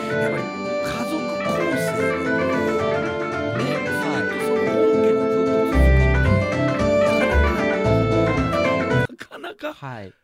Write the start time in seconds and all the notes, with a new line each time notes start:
Already playing: A4
0.00 D3 A3 D4 F4
0.10 D2 A2 D3 A3 D4 F4 B4
0.26 D3 A3 D4 F4 C5
0.37 G3 B3 D4 G4 D5
0.53 B3 D4 G4
0.64 G3 B3 D4 G4
0.80 B3 D4 G4
0.91 G3 B3 D4 G4
1.06 B3 D4 G4
1.17 G3 B3 D4 G4
1.33 B3 D4 G4
1.41 A2 D5 E5
1.45 E3 A3 C4 E4 D5
1.55 E5
1.60 A3 C4 E4 C5
1.71 A2 E3 A3 C4 E4 B4
1.87 A3 C4 E4 A4
1.97 E3 A3 C4 E4 C5
2.10 E4 A4 D5
2.14 A3 C4
2.25 A2 E3 A3 C4 E4 B4
2.38 A3 E4 C5 D5
2.43 C4
2.50 A2 D3 A3 D4 F4 B4 D5
2.67 A3 D4 F4 A4
2.79 A2 D3 A3 D4 F4 G4
2.91 F4 A4
2.96 A3 D4
3.02 D3 A3 E4 F4
3.07 D4 F4
3.20 A3 D4 F4 A4
3.32 A2 D3 A3 D4 F4
3.48 A3 D4 F4
3.56 G3 D5 E5
3.60 B3 D4 G4
3.72 G4 C5 E5
3.76 B3 D4 C5
3.86 G3 B3 D4 G4 B4
4.01 B3 D4 G4 A4
4.13 G3 B3 D4 G4 B4
4.27 B3 D4 G4
4.40 G3 B3 D4 G4 A4
4.55 B3 D4 G4
4.66 A2 A3 C4 E4 A4
4.82 C4 E4 A4
4.93 A2 A3 C4 E4 A4
5.08 C4 E4 A4
5.19 A3 C4 E4 A4
5.34 C4 E4 A4
5.46 A2 A3 C4 E4 A4
5.61 C4 E4 A4
5.72 C2 C3 E3 G3 D4 G4
5.87 G3 D4 G4
5.99 C3 E3 G3 D4 G4
6.14 G3 D4 G4 B4
6.25 G2 E3 G3 D4 G4 C5
6.41 G3 D4 G4 D5
6.52 C3 E3 G3 D4 G4 E5
6.67 G3 D4 G4 C5
6.75 G3 E5
6.79 G1 A3 D4 G4 D5
6.94 A3 D4 G4
7.02 G3 D5 E5
7.06 A3 D4 G4 D5
7.20 A3 D4 G4 C5
7.31 D2 G3 A3 D4 G4 B4
7.44 D4 G4 A4 D5
7.48 A3
7.57 G3 A3 D4 G4
7.70 G4 A4 B4
7.74 A3 D4 A4
7.84 A1 A2 E3 B3 C4 E4 A4
7.99 B3 C4 E4
8.11 A2 E3 B3 C4 E4 B4
8.25 B3 C4 E4 C5
8.37 E2 E3 B3 C4 E4 E5
8.52 B3 C4 E4 D5
8.63 A2 E3 B3 C4 E4 C5
8.78 B3 C4 E4 A4
8.89 E1 E3 G3 B3 G4 B4